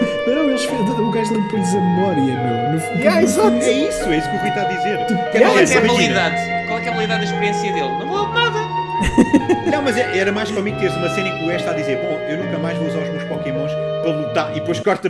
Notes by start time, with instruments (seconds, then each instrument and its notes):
Already playing: grand piano D2 B2 D3 G#4 B4, cello F4, violin D5
0.00 grand piano A#4
0.23 cello F4, grand piano B4
0.46 grand piano A#4
0.68 grand piano D#2, cello F#4, violin A#5
0.90 grand piano A#4
1.11 cello G#4, grand piano G#4
1.33 grand piano A#4
1.53 grand piano A#2, cello A#4, violin G#5
1.74 grand piano G#2
1.95 grand piano A#2, cello G#4
2.17 grand piano A#4
2.37 grand piano B4, violin F#5
2.58 grand piano A#4
2.79 grand piano B4, violin F5
2.99 grand piano A#4
3.19 grand piano F#2, cello F#4, violin D#5
3.39 grand piano A#4
3.60 grand piano G#4, cello G#4
3.80 grand piano A#4
4.00 grand piano D#3, cello A#4, violin F#5
4.23 grand piano C#3
4.44 grand piano D#3
4.63 grand piano A#4
4.83 cello A#4, grand piano B4
5.06 grand piano A#4
5.26 grand piano B4, violin D#5
5.47 grand piano A#4
5.67 grand piano F2, violin F5
5.88 grand piano G#4
6.08 grand piano G4
6.29 grand piano G#4
6.50 grand piano F3
6.70 grand piano D#3
6.91 grand piano F3, violin G5
7.11 grand piano G#4
7.31 cello G#4, grand piano A#4, violin G#5
7.52 grand piano G#4
7.73 cello F4, grand piano A#4
7.93 grand piano G#4
8.13 grand piano D#2, cello F#4, violin A#5
8.35 grand piano F#4
8.56 grand piano F4
8.77 grand piano F#4
8.98 grand piano A#2, cello A#4
9.20 grand piano G#2
9.40 grand piano A#2, violin G#5
9.63 grand piano F#4
9.84 cello G#4, grand piano G#4, violin F#5
10.04 grand piano F#4
10.27 cello F#4, grand piano G#4
10.48 grand piano F#4
10.68 grand piano C#2, cello G4, violin E5
10.88 grand piano G4
11.10 grand piano E4
11.31 grand piano G4
11.52 grand piano B1, cello G#4, violin D#5
11.73 grand piano G#4
11.95 grand piano F#4
12.17 grand piano G#4
12.39 grand piano A#1, cello A#4, violin D5
12.62 grand piano A#4
12.85 cello G#4, grand piano G#4
13.08 grand piano A#4
13.30 grand piano D#2, cello F#4, violin D#5
13.55 grand piano A#4
13.77 grand piano G#4
14.02 grand piano A#4
14.25 grand piano A#2
14.48 grand piano G#2
14.70 grand piano A#2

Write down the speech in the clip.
Não, eles o gajo limpou-lhes a memória, meu. No, Yeah, no É isso, é isso que o Rui está a dizer. Qual é, é a validade? Qual é que é a validade da experiência dele? Não valeu de nada! Não, mas é- era mais cómico teres uma cena em que o Ash está a dizer Bom, eu nunca mais vou usar os meus Pokémons para lutar E depois corta